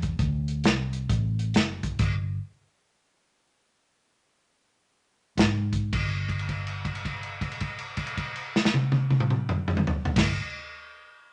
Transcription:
Already playing: fingered electric bass E2
0.02 kick, closed hi-hat
0.19 fingered electric bass D2, kick, closed hi-hat
0.48 closed hi-hat
0.64 fingered electric bass C2, snare, closed hi-hat
0.93 closed hi-hat
1.09 fingered electric bass A1, kick, closed hi-hat
1.39 closed hi-hat
1.54 fingered electric bass F#1, snare, closed hi-hat
1.83 kick, closed hi-hat
1.99 fingered electric bass G1, kick, closed hi-hat, crash
5.37 fingered electric bass G#2, kick, snare, closed hi-hat
5.73 kick, closed hi-hat
5.93 fingered electric bass G1, kick, crash
6.29 kick, crash
6.39 crash
6.49 kick, crash
6.67 crash
6.85 kick, crash
6.95 crash
7.05 kick, crash
7.23 crash
7.41 kick, crash
7.51 crash
7.60 kick, crash
7.78 crash
7.97 kick, crash
8.07 crash
8.17 kick, crash
8.36 crash
8.56 snare
8.65 snare
8.74 high tom
8.92 high tom
9.10 high tom
9.20 mid tom
9.30 mid tom
9.49 mid tom
9.68 mid tom
9.77 mid tom
9.87 floor tom
10.05 floor tom
10.16 fingered electric bass G1, kick, snare, crash

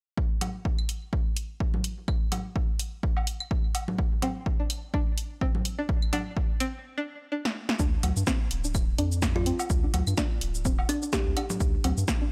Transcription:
0.17 kick
0.41 closed hi-hat, low conga, low woodblock
0.65 kick
0.79 claves
0.89 closed hi-hat
1.13 kick
1.37 closed hi-hat
1.60 kick
1.74 low conga
1.84 closed hi-hat
2.08 kick, claves
2.32 closed hi-hat, low conga, low woodblock
2.56 kick
2.79 closed hi-hat
3.03 kick
3.17 low woodblock
3.27 closed hi-hat
3.40 claves
3.51 kick
3.75 closed hi-hat, low woodblock
3.88 low conga
3.98 kick
4.22 synth pluck C4, closed hi-hat, low conga, low woodblock
4.46 kick
4.60 synth pluck D4
4.70 closed hi-hat, claves
4.94 synth pluck D4, kick
5.18 closed hi-hat
5.41 synth pluck C4, kick
5.55 low conga
5.65 closed hi-hat
5.79 synth pluck D4
5.89 kick
6.02 claves
6.13 synth pluck D4, closed hi-hat, low conga, low woodblock
6.37 kick
6.60 synth pluck C4, closed hi-hat
6.98 synth pluck D4
7.32 synth pluck D4
7.45 snare
7.69 snare
7.79 analog synth bass D2, synth pluck D4, kick, cabasa
8.03 analog synth bass D2, closed hi-hat, low conga, low woodblock
8.17 analog synth bass G2, cabasa
8.27 synth pluck C4, kick, snare, cabasa
8.51 analog synth bass D1, closed hi-hat
8.64 synth pluck D4, cabasa
8.75 kick, cabasa, claves
8.98 analog synth bass F2, synth pluck D4, closed hi-hat
9.12 cabasa
9.22 kick, snare, cabasa
9.36 kalimba F4, low conga
9.46 synth pluck C4, closed hi-hat
9.59 cabasa, low woodblock
9.70 analog synth bass D2, kick, cabasa
9.83 synth pluck D4
9.94 analog synth bass D2, closed hi-hat, low conga, low woodblock
10.07 analog synth bass G2, cabasa, claves
10.18 synth pluck D4, kick, snare, cabasa
10.41 analog synth bass D1, closed hi-hat
10.55 cabasa
10.65 synth pluck C4, kick, cabasa
10.79 low woodblock
10.89 kalimba D4, closed hi-hat
11.02 synth pluck D4, cabasa
11.13 kalimba G4, kick, snare, cabasa
11.26 analog synth bass D2
11.37 synth pluck D4, closed hi-hat, claves, low woodblock
11.50 low conga, cabasa
11.60 analog synth bass D2, kick, cabasa
11.84 analog synth bass D2, synth pluck C4, closed hi-hat, low conga, low woodblock
11.98 analog synth bass G2, cabasa
12.08 kick, snare, cabasa
12.21 synth pluck D4

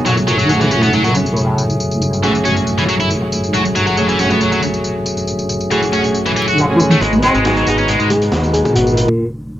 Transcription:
Already playing: tonewheel organ F#3 G#4
0.06 tonewheel organ F#2 A3, distorted electric guitar F#3, tambourine
0.17 tambourine
0.28 distorted electric guitar F#3, tambourine
0.39 distorted electric guitar F#3, tambourine
0.49 distorted electric guitar F#3, string section A3 C#4 F#4 G#4, tambourine
0.61 distorted electric guitar E3, tambourine
0.71 string section A3 C#4 F#4 G#4, distorted electric guitar C#4, tambourine
0.82 distorted electric guitar B3, tambourine
0.93 distorted electric guitar F#3, tambourine
1.04 distorted electric guitar F#3, tambourine
1.15 tambourine
1.26 tambourine
1.36 tambourine
1.58 tambourine
1.70 tambourine
1.80 tambourine
1.91 tambourine
2.02 tambourine
2.13 tambourine
2.23 distorted electric guitar E3, string section A3 C#4 F#4 G#4, tambourine
2.35 tambourine
2.45 string section A3 C#4 F#4 G#4, distorted electric guitar C#4, tambourine
2.56 tambourine
2.67 tambourine
2.78 distorted electric guitar E3, tambourine
2.89 distorted electric guitar F#3, tambourine
3.00 distorted electric guitar E4, tambourine
3.11 tambourine
3.32 tambourine
3.44 tambourine
3.54 distorted electric guitar F#3, tambourine
3.65 tambourine
3.76 distorted electric guitar F#3, tambourine
3.87 distorted electric guitar F#3, tambourine
3.97 distorted electric guitar F#3, string section A3 C#4 F#4 G#4, tambourine
4.09 distorted electric guitar E3, tambourine
4.19 string section A3 C#4 F#4 G#4, distorted electric guitar C#4, tambourine
4.30 distorted electric guitar B3, tambourine
4.41 distorted electric guitar F#3, tambourine
4.52 distorted electric guitar F#3, tambourine
4.62 tambourine
4.74 tambourine
4.84 tambourine
5.06 tambourine
5.17 tambourine
5.27 tambourine
5.39 tambourine
5.49 tambourine
5.61 tambourine
5.71 distorted electric guitar E3, string section A3 C#4 F#4 G#4, tambourine
5.83 tambourine
5.93 string section A3 C#4 F#4 G#4, distorted electric guitar C#4, tambourine
6.04 tambourine
6.14 tambourine
6.26 distorted electric guitar E3, tambourine
6.36 distorted electric guitar E3, tambourine
6.48 distorted electric guitar F#4, tambourine
6.58 tambourine
6.69 string section A3 C#4 F#4 G#4
6.80 tambourine
6.91 distorted electric guitar A3, tambourine
7.01 fingered electric bass G#1, tonewheel organ G#3 D#4 F#4 B4, distorted electric guitar G#3, kick, closed hi-hat, tambourine, riser
7.13 tambourine
7.23 distorted electric guitar G#3, kick, closed hi-hat, tambourine
7.34 fingered electric bass G#1, distorted electric guitar G#3, tambourine
7.45 distorted electric guitar G#3, string section B3 D#4 F#4 G#4, snare, closed hi-hat, tambourine
7.56 distorted electric guitar F#3, closed hi-hat, tambourine
7.67 fingered electric bass G#1, string section B3 D#4 F#4 G#4, distorted electric guitar D#4, closed hi-hat, tambourine
7.78 distorted electric guitar C#4, tambourine
7.88 distorted electric guitar G#3, closed hi-hat, tambourine
8.00 fingered electric bass G#2, distorted electric guitar G#3, tambourine
8.10 fm electric piano G#4, kick, closed hi-hat, tambourine
8.22 closed hi-hat, tambourine
8.32 fingered electric bass D#2, snare, closed hi-hat, tambourine
8.44 tambourine
8.53 fm electric piano G#4, closed hi-hat, tambourine
8.65 fm electric piano G#4, kick, tambourine
8.75 fingered electric bass G#1, fm electric piano F#4, closed hi-hat, tambourine
8.87 tambourine
8.97 closed hi-hat, tambourine

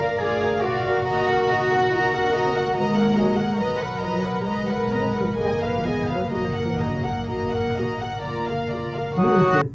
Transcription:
Already playing: harp D3 A#3 D4 F4 A#4 F5, cello section A#4
0.00 viola section A#4, violin section D5 F5
0.19 double bass section D2, harp F4, viola section F4, cello section G#4, violin section D5 F5
0.40 harp A#3, viola section A#4, violin section D5 F5
0.62 harp D4, viola section F4, cello section F#4, violin section D5 F5
0.84 harp A#3, viola section A#4, violin section D5 F5
1.04 double bass section D#2, harp D#3, viola section F#4, violin section D#5 A#5
1.26 harp A#3, viola section A#4, violin section F#5
1.48 harp D#4, viola section F#4, violin section D#5 A#5
1.70 harp F#4, viola section A#4, violin section F#5
1.90 double bass section D#2, viola section F#4, harp A#4, violin section D#5
1.95 violin section A#5
2.12 viola section A#4, harp D#5, violin section F#5
2.32 viola section F#4, violin section D#5 A#5, harp F#5
2.52 viola section A#4, harp D#5, violin section F#5
2.73 double bass section D#2, cello section G#3, viola section F#4, harp A#4, violin section D#5 A#5
2.95 harp F#4, viola section A#4, violin section F#5
3.13 harp D#4, viola section F#4, violin section D#5 A#5
3.34 harp A#3, viola section A#4, violin section F#5
3.54 harp B2, violin section A#5
3.58 double bass section B1, cello section F#3, viola section B4, violin section D#5
3.77 violin section F#5
3.81 harp F#3, viola section A#4, violin section B4
3.99 violin section D#5 A#5
4.03 harp A#3, viola section B4
4.21 harp D#4, viola section A#4, violin section B4 F#5
4.44 double bass section B1, cello section G#3, harp F#4, viola section B4, violin section D#5 A#5
4.66 harp A#4, violin section B4 F#5
4.71 viola section A#4
4.91 viola section B4, harp D#5, violin section D#5 A#5
5.13 harp A#4, viola section A#4, violin section B4 F#5
5.37 double bass section G#1, harp G#2, cello section A#3, viola section G#4, violin section D#5 G#5
5.60 harp D#3, viola section B4, violin section F5
5.84 harp G#3, cello section B3, viola section G#4, violin section D#5 G#5
6.07 harp D#4, viola section B4, violin section F5
6.30 double bass section A#1, harp A#2, cello section A#3, viola section F#4, violin section D#5 A#5
6.53 harp A#3, violin section F#5
6.58 viola section A#4
6.78 harp F#3, viola section F#4, violin section D#5 A#5
7.02 harp D#4, viola section A#4, violin section F#5
7.06 violin section F#5
7.26 double bass section A#1, harp A#4, violin section D#5 A#5
7.30 viola section F#4
7.51 harp F#4, violin section F#5
7.55 viola section A#4
7.74 viola section F#4, harp D#5, violin section D#5 A#5
7.99 harp F#4, viola section A#4, violin section F#5
8.22 double bass section A#1, harp A#2, viola section F4, violin section D5 A#5
8.46 harp A#3, viola section A#4, violin section F5
8.70 harp F3, viola section F4, violin section D5 A#5
8.95 harp D4, viola section A#4, violin section F5
9.17 double bass section D#2, cello section D#2, harp D#3, viola section D#3 F#4, bassoon F#3, french horn section F#3, violin section F#4 F#5, flute section F#4, trumpet section F#4, oboe D#6
9.40 harp F#3, viola section F#3

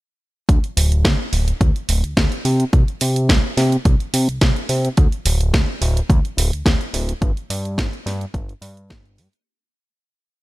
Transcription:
0.49 analog synth bass D2, kick, closed hi-hat
0.64 closed hi-hat
0.77 analog synth bass D1, open hi-hat
0.92 closed hi-hat
1.05 analog synth bass D2, kick, snare, closed hi-hat
1.33 analog synth bass D1, open hi-hat
1.48 closed hi-hat
1.61 analog synth bass D2, kick, closed hi-hat
1.76 closed hi-hat
1.89 analog synth bass D1, open hi-hat
2.04 analog synth bass D2, closed hi-hat
2.17 analog synth bass D2, kick, snare, closed hi-hat
2.32 closed hi-hat
2.45 analog synth bass C3, open hi-hat
2.60 closed hi-hat
2.73 analog synth bass C2, kick, closed hi-hat
2.88 closed hi-hat
3.01 analog synth bass C3, open hi-hat
3.16 closed hi-hat
3.29 analog synth bass C2, kick, snare, closed hi-hat
3.57 analog synth bass C3, snare, open hi-hat
3.72 closed hi-hat
3.85 analog synth bass C2, kick, closed hi-hat
4.00 closed hi-hat
4.14 analog synth bass C3, open hi-hat
4.29 analog synth bass C2, closed hi-hat
4.41 analog synth bass C2, kick, snare, closed hi-hat
4.56 closed hi-hat
4.69 analog synth bass C3, open hi-hat
4.85 closed hi-hat
4.97 analog synth bass D2, kick, closed hi-hat
5.12 closed hi-hat
5.25 analog synth bass D1, open hi-hat
5.41 closed hi-hat
5.53 analog synth bass D2, kick, snare, closed hi-hat
5.81 analog synth bass D1, open hi-hat
5.97 closed hi-hat
6.09 analog synth bass D2, kick, closed hi-hat
6.25 closed hi-hat
6.37 analog synth bass D1, open hi-hat
6.52 analog synth bass D2, closed hi-hat
6.66 analog synth bass D2, kick, snare, closed hi-hat
6.81 closed hi-hat
6.93 analog synth bass D1, open hi-hat
7.09 closed hi-hat
7.21 analog synth bass G1, kick, closed hi-hat
7.37 closed hi-hat
7.50 analog synth bass G2, open hi-hat
7.65 closed hi-hat
7.78 analog synth bass G1, kick, snare, closed hi-hat
7.93 closed hi-hat
8.06 analog synth bass G2, snare, open hi-hat
8.21 closed hi-hat
8.34 analog synth bass G1, kick, closed hi-hat
8.49 closed hi-hat
8.61 analog synth bass G2, open hi-hat
8.77 closed hi-hat
8.90 analog synth bass G1, kick, snare, closed hi-hat
9.05 closed hi-hat
9.18 analog synth bass G2, open hi-hat
9.33 closed hi-hat

